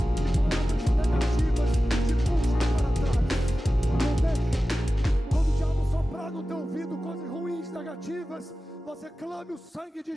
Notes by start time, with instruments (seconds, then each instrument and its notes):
Already playing: analog synth bass A#1, ambient pad A#3 D4 G#4 A#4, tine electric piano D4 F4 F#4 G#4
0.17 analog synth bass F1, closed hi-hat, ride, high conga
0.26 snare
0.34 kick, closed hi-hat, ride, high conga
0.44 high conga
0.51 snare, closed hi-hat, ride
0.60 snare
0.69 closed hi-hat, ride
0.78 snare
0.85 analog synth bass A#1, tine electric piano D4 F4 F#4 G#4, kick, closed hi-hat, ride
1.04 closed hi-hat, ride
1.10 analog synth bass A#1, tine electric piano D4 F4 F#4, high conga
1.16 tine electric piano G#4
1.21 snare, closed hi-hat, ride
1.30 ride
1.39 kick, closed hi-hat, ride
1.56 closed hi-hat, ride
1.65 snare
1.74 kick, closed hi-hat, ride
1.91 analog synth bass F1, snare, closed hi-hat, ride
2.09 analog synth bass A#1, closed hi-hat, ride
2.18 snare
2.25 analog synth bass A#1, tine electric piano D4 F4 F#4 G#4, kick, closed hi-hat, ride
2.36 snare
2.44 closed hi-hat, ride
2.49 tine electric piano D4 F4 F#4
2.55 tine electric piano G#4
2.61 snare, closed hi-hat, ride
2.71 ride
2.78 kick, closed hi-hat, ride
2.96 analog synth bass F1, closed hi-hat, ride, high conga
3.04 snare
3.12 kick, closed hi-hat, ride, high conga
3.21 high conga
3.31 snare, closed hi-hat, ride
3.39 snare
3.48 closed hi-hat, ride
3.57 snare
3.64 analog synth bass A#1, tine electric piano D4 F4 F#4 G#4, kick, closed hi-hat, ride
3.83 closed hi-hat, ride, high conga
3.89 analog synth bass A#1, tine electric piano D4 F4, high conga
3.93 tine electric piano F#4 G#4
4.00 snare, closed hi-hat, ride
4.10 ride
4.18 kick, closed hi-hat, ride
4.27 snare
4.35 closed hi-hat, ride
4.53 kick, snare, closed hi-hat, ride
4.62 ride
4.70 snare, closed hi-hat, ride
4.79 snare
4.87 analog synth bass G#1, closed hi-hat, ride
4.96 snare
5.01 tine electric piano C#4 F4
5.05 analog synth bass F#1, ambient pad F#3 C#4 F4 A#4, tine electric piano G#4, kick, snare
5.09 tine electric piano A#4
5.27 tine electric piano C#4 F4
5.31 analog synth bass F#1, tine electric piano G#4, kick, crash
5.36 tine electric piano A#4